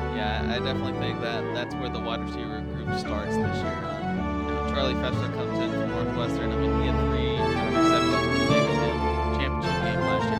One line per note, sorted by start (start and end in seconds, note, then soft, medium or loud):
0.00 0.13 D2 medium
0.00 0.48 D3 medium
0.00 0.18 F#3 soft
0.00 0.50 A3 soft
0.00 0.16 B3 medium
0.00 0.18 F#4 soft
0.00 0.52 F#4 soft
0.00 0.18 A4 medium
0.00 0.52 A4 soft
0.00 0.55 D5 soft
0.00 0.18 D5 soft
0.00 0.17 F#5 medium
0.00 0.55 F#5 medium
0.00 0.17 A5 medium
0.00 0.55 A5 medium
0.17 0.51 D2 medium
0.17 0.35 A3 medium
0.17 0.55 A3 medium
0.17 0.35 A4 soft
0.17 0.35 F#5 soft
0.17 0.35 A5 soft
0.36 0.86 G2 soft
0.36 0.55 F#3 soft
0.36 0.55 F#4 soft
0.36 0.55 D5 soft
0.36 0.55 F#5 medium
0.41 0.88 B3 soft
0.46 0.90 E4 soft
0.51 0.92 B4 soft
0.55 0.88 G1 medium
0.55 0.92 G3 medium
0.55 0.73 G3 medium
0.55 0.90 G3 medium
0.55 0.91 E4 soft
0.55 0.75 G4 medium
0.55 0.73 B4 medium
0.55 0.95 E5 soft
0.55 0.73 G5 medium
0.55 0.95 G5 medium
0.73 1.12 A2 soft
0.73 0.93 E3 soft
0.73 0.94 E4 medium
0.73 0.93 G4 soft
0.73 0.82 E5 soft
0.73 0.93 E5 soft
0.73 0.93 B5 soft
0.80 1.26 D4 soft
0.84 1.29 F#4 soft
0.89 1.27 A1 medium
0.89 1.11 F#3 soft
0.89 1.65 A4 soft
0.89 1.11 A4 soft
0.89 1.13 B4 medium
0.89 1.11 F#5 soft
0.93 1.31 F#3 medium
0.93 1.12 F#3 soft
0.93 1.31 D4 soft
0.93 1.33 D5 soft
0.93 1.34 F#5 soft
0.93 1.01 B5 medium
1.11 1.63 A2 soft
1.11 1.21 G3 soft
1.11 1.31 A3 soft
1.11 1.31 F#4 soft
1.11 1.32 A4 medium
1.11 1.31 D5 soft
1.11 1.31 A5 soft
1.18 1.65 C#4 soft
1.23 1.68 E4 soft
1.27 1.66 A1 soft
1.27 1.69 E3 soft
1.27 1.69 A#3 soft
1.27 1.70 C#4 soft
1.27 1.52 G4 medium
1.27 1.49 A4 soft
1.27 1.70 A#4 soft
1.27 1.49 E5 soft
1.27 1.51 G5 medium
1.31 1.50 A#3 soft
1.31 1.50 A#4 soft
1.31 1.72 C#5 soft
1.31 1.73 A#5 soft
1.50 2.80 D3 soft
1.50 1.70 A3 soft
1.50 1.69 E4 medium
1.50 1.69 A4 soft
1.50 1.70 C#5 soft
1.50 1.58 E5 soft
1.50 1.70 G5 soft
1.58 3.04 D4 soft
1.66 2.68 F#3 soft
1.66 2.66 D4 medium
1.66 2.68 D4 soft
1.66 3.14 A4 soft
1.66 2.66 D5 soft
1.70 2.05 D2 medium
1.70 1.77 D3 soft
1.70 1.88 F#3 soft
1.70 1.88 A4 soft
1.70 2.68 D5 soft
1.70 1.89 F#5 soft
1.70 2.65 F#5 soft
1.78 1.84 D3 soft
1.86 1.91 D3 soft
1.86 2.09 D5 soft
1.90 1.99 D3 soft
1.90 2.10 A3 soft
1.90 2.10 F#4 soft
1.90 2.09 A5 soft
2.08 2.44 D2 soft
2.08 2.13 D3 soft
2.08 2.29 F#3 soft
2.08 2.29 A4 soft
2.08 2.29 F#5 soft
2.15 2.21 D3 soft
2.22 2.28 D3 soft
2.29 2.49 A3 soft
2.29 2.49 F#4 soft
2.29 2.48 D5 soft
2.29 2.49 A5 soft
2.37 2.43 D3 soft
2.44 2.51 D3 soft
2.48 2.83 D2 soft
2.48 2.58 D3 soft
2.48 2.67 F#3 soft
2.48 2.67 A4 soft
2.48 2.67 F#5 soft
2.59 2.65 D3 medium
2.66 2.73 D3 medium
2.66 2.87 A3 soft
2.66 2.86 F#4 soft
2.66 2.88 D5 soft
2.66 2.88 A5 soft
2.74 2.80 D3 medium
2.86 2.94 F#1 medium
2.86 2.95 F#2 medium
2.86 4.02 D3 medium
2.86 3.41 D3 medium
2.86 3.05 F#3 medium
2.86 3.05 F#4 medium
2.86 2.96 F#4 medium
2.86 3.04 F#5 medium
2.86 3.07 F#5 medium
2.86 3.05 F#5 medium
2.96 3.71 A3 soft
3.05 3.25 D2 medium
3.05 3.14 D3 medium
3.05 3.25 D3 medium
3.05 3.80 D4 soft
3.05 3.15 D4 medium
3.05 3.14 D4 medium
3.05 3.26 D4 medium
3.05 3.25 D5 medium
3.05 3.27 D5 medium
3.05 3.26 D5 medium
3.15 4.27 A4 soft
3.23 3.44 A1 medium
3.23 3.44 A2 medium
3.23 3.43 A3 medium
3.23 3.44 A4 medium
3.23 3.33 A4 medium
3.23 3.51 D5 soft
3.23 3.44 A5 medium
3.23 3.43 A5 medium
3.23 3.44 A5 medium
3.34 4.46 F#5 soft
3.42 3.63 F#1 medium
3.42 3.63 F#2 medium
3.42 3.62 F#3 medium
3.42 3.53 F#4 medium
3.42 3.63 F#4 medium
3.42 3.53 F#4 medium
3.42 3.62 F#5 medium
3.42 3.66 F#5 medium
3.42 4.55 A5 soft
3.61 3.80 E1 medium
3.61 3.80 E2 medium
3.61 3.80 E3 medium
3.61 3.81 E4 medium
3.61 3.72 E4 medium
3.61 4.74 F#4 soft
3.61 3.81 E5 medium
3.61 3.82 E5 medium
3.61 3.83 E5 medium
3.72 3.90 A3 soft
3.81 3.89 E1 medium
3.81 3.89 E2 medium
3.81 4.00 E3 medium
3.81 4.18 D4 soft
3.81 3.90 E4 medium
3.81 4.00 E4 medium
3.81 3.89 E4 medium
3.81 4.00 E5 medium
3.81 3.91 E5 medium
3.81 4.03 E5 medium
3.91 5.31 A3 soft
3.99 4.19 F#1 medium
3.99 4.19 F#2 medium
3.99 5.14 F#2 medium
3.99 4.19 F#3 medium
3.99 4.19 F#4 medium
3.99 4.20 F#4 medium
3.99 4.19 F#5 medium
3.99 4.22 F#5 medium
4.10 4.83 F#3 soft
4.17 5.13 D2 medium
4.17 5.12 D3 medium
4.17 5.11 D3 medium
4.17 5.12 D4 medium
4.17 5.11 D4 medium
4.17 4.93 D4 soft
4.17 5.13 D4 medium
4.17 5.11 D5 medium
4.17 5.15 D5 medium
4.29 5.40 A4 soft
4.47 5.15 F#5 medium
4.56 5.68 A5 medium
4.75 5.14 F#4 medium
4.84 5.02 F#3 medium
5.03 5.14 F#3 medium
5.12 5.83 A1 medium
5.12 5.83 A2 medium
5.12 6.26 A2 medium
5.12 5.65 A2 medium
5.12 5.21 C#3 medium
5.12 7.32 E3 medium
5.12 7.32 A3 medium
5.12 5.21 C#4 medium
5.12 5.32 C#4 medium
5.12 7.32 A4 medium
5.12 5.31 C#5 medium
5.12 5.34 C#5 medium
5.12 7.33 E5 medium
5.22 5.95 E3 medium
5.30 5.40 A2 medium
5.30 5.50 A3 medium
5.30 6.04 A3 medium
5.30 5.49 A4 medium
5.30 5.52 A4 medium
5.41 5.77 A4 medium
5.49 5.58 E3 medium
5.49 5.68 E4 medium
5.49 5.69 E4 medium
5.49 5.86 E4 medium
5.49 5.68 E5 medium
5.49 5.69 E5 medium
5.68 5.78 C#3 medium
5.68 5.87 C#4 medium
5.68 5.87 C#5 medium
5.68 6.79 A5 medium
5.78 6.51 A4 medium
5.86 6.24 B1 medium
5.86 6.24 B2 medium
5.86 5.95 B2 medium
5.86 6.04 B3 medium
5.86 6.05 B3 medium
5.86 6.60 E4 medium
5.86 6.05 B4 medium
5.96 6.13 E3 medium
6.05 6.13 B2 medium
6.05 6.42 A3 medium
6.05 6.24 B3 medium
6.05 6.13 B3 medium
6.05 6.11 B4 medium
6.05 6.24 B4 medium
6.15 6.26 E3 medium
6.24 7.36 C#2 medium
6.24 7.37 C#3 medium
6.24 7.38 C#3 medium
6.24 6.43 C#3 medium
6.24 6.32 C#4 medium
6.24 6.43 C#4 medium
6.24 6.43 C#5 medium
6.24 6.31 C#5 medium
6.33 7.07 C#4 medium
6.43 7.37 A2 medium
6.43 7.17 A3 medium
6.43 7.35 A3 medium
6.43 7.37 A3 medium
6.43 7.36 A4 loud
6.43 7.11 A4 medium
6.52 6.88 A4 medium
6.61 6.98 E4 medium
6.71 8.51 E5 medium
6.80 10.38 A5 medium
6.89 7.73 A4 medium
6.99 7.45 E4 medium
7.08 7.26 C#4 medium
7.18 7.54 A3 medium
7.27 8.51 C#4 medium
7.35 8.47 E1 medium
7.35 8.47 E2 medium
7.35 8.51 E3 medium
7.35 8.47 G3 medium
7.35 9.45 A3 medium
7.35 7.45 A3 loud
7.35 7.71 G4 medium
7.35 7.55 A4 loud
7.35 7.56 A4 loud
7.35 7.72 C#5 medium
7.35 7.57 A5 medium
7.35 7.55 A5 loud
7.46 8.20 E4 medium
7.55 7.64 G3 medium
7.55 8.29 A3 medium
7.55 7.74 G4 medium
7.55 7.73 G5 medium
7.55 7.74 G5 loud
7.65 8.51 C#5 medium
7.73 8.11 E4 loud
7.73 8.11 G4 medium
7.73 8.01 A4 medium
7.73 8.10 C#5 medium
7.73 8.11 E5 loud
7.73 8.11 E6 loud
7.73 8.12 E6 loud
7.84 8.51 G5 medium
7.93 8.51 C#6 medium
8.02 8.86 A4 medium
8.11 8.20 C#4 medium
8.11 8.51 G4 medium
8.11 8.29 C#5 loud
8.11 8.19 C#5 loud
8.11 8.51 C#5 medium
8.11 8.30 C#6 loud
8.11 8.29 C#6 loud
8.21 8.39 E4 medium
8.30 8.67 A3 medium
8.30 8.49 C#4 loud
8.30 8.49 C#5 loud
8.30 8.49 C#5 medium
8.30 8.49 C#6 loud
8.30 8.48 C#6 medium
8.40 8.51 E4 medium
8.49 9.63 D2 medium
8.49 9.65 D3 medium
8.49 9.02 D3 medium
8.49 10.38 F3 medium
8.49 8.57 D4 loud
8.49 8.86 F4 medium
8.49 8.68 D5 loud
8.49 8.87 D5 medium
8.49 8.57 D5 loud
8.49 8.67 D6 loud
8.49 8.68 D6 loud
8.59 9.32 D4 medium
8.67 9.42 A3 medium
8.67 8.87 A#3 medium
8.67 8.87 A#4 loud
8.67 8.87 A#4 medium
8.67 8.74 A#5 medium
8.67 8.87 A#5 loud
8.86 9.43 A3 medium
8.86 9.61 F4 medium
8.86 9.14 A4 medium
8.86 9.43 A4 medium
8.86 9.44 A4 medium
8.86 9.64 D5 medium
8.86 9.43 A5 medium
8.86 9.44 A5 medium
8.96 10.09 F5 medium
9.15 10.00 A4 medium
9.25 10.38 F4 medium
9.34 9.52 D4 medium
9.43 9.80 A3 medium
9.53 9.65 D4 medium
9.62 9.98 F1 medium
9.62 10.38 F2 medium
9.62 9.98 F2 medium
9.62 10.37 A3 medium
9.62 9.81 A3 loud
9.62 10.00 F4 medium
9.62 9.81 A4 loud
9.62 9.71 A4 medium
9.62 10.01 C5 medium
9.62 9.83 A5 loud
9.62 9.81 A5 loud
9.72 10.38 C3 medium
9.81 10.01 F3 medium
9.81 10.38 A3 medium
9.81 10.01 F4 medium
9.81 9.90 F4 medium
9.81 10.02 F5 medium
9.81 10.01 F5 medium
9.91 10.38 C5 medium
10.00 10.38 A1 medium
10.00 10.38 A2 medium
10.00 10.20 C4 medium
10.00 10.38 F4 medium
10.00 10.28 A4 medium
10.00 10.19 C5 medium
10.00 10.20 C5 loud
10.00 10.38 C5 medium
10.00 10.21 C6 loud
10.00 10.08 C6 loud
10.10 10.38 F5 medium
10.19 10.24 A#3 medium
10.19 10.29 A#4 medium
10.19 10.24 A#4 medium
10.19 10.29 A#5 medium
10.19 10.24 A#5 medium
10.29 10.34 A3 medium
10.29 10.38 A4 medium
10.29 10.34 A4 medium
10.29 10.38 A5 medium